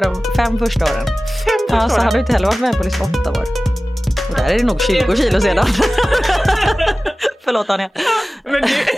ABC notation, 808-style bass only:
X:1
M:4/4
L:1/16
Q:1/4=145
K:Cblyd
V:1 name="808-style bass" clef=bass
^D,,,3 D,,,4 D,,,3 D,,,4 z2 | D,,6 D,,2 z2 D,,3 F, D,,2 | E,,,3 B,,,4 E,,,2 F,,, E,,,6 | G,,,3 G,,,3 G,,,4 G,,,4 G,,,2 |
E,,,4 z12 |]